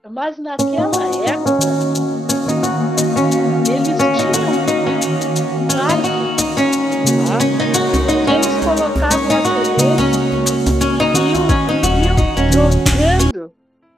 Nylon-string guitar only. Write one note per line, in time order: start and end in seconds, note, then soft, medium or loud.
0.59 0.77 C#4 medium
0.78 0.92 D#4 medium
0.92 1.25 F#4 medium
1.26 1.44 D#4 medium
1.46 2.12 C#4 medium
2.29 2.47 C#4 medium
2.48 2.62 D#4 medium
2.63 2.96 F#4 medium
2.97 3.15 D#4 medium
3.16 3.82 C#4 medium
3.99 4.18 C#4 medium
4.19 4.33 D#4 medium
4.34 4.66 F#4 medium
4.67 4.85 D#4 medium
4.86 5.53 C#4 medium
5.69 5.88 C#4 medium
5.89 6.03 D#4 medium
6.04 6.37 F#4 medium
6.38 6.56 D#4 medium
6.57 7.23 C#4 medium
7.40 7.58 C#4 medium
7.60 7.74 D#4 loud
7.74 8.07 F#4 medium
8.08 8.26 D#4 medium
8.27 8.94 C#4 medium
9.10 9.29 C#4 medium
9.30 9.44 D#4 medium
9.45 9.77 F#4 medium
9.79 9.96 D#4 medium
9.98 10.64 C#4 medium
10.81 10.99 C#4 medium
11.00 11.14 D#4 medium
11.15 11.48 F#4 medium
11.49 11.68 C#4 medium
11.69 11.83 D#4 medium
11.83 12.16 F#4 medium
12.17 12.35 D#4 medium
12.37 13.03 C#4 medium
13.19 13.31 C#4 medium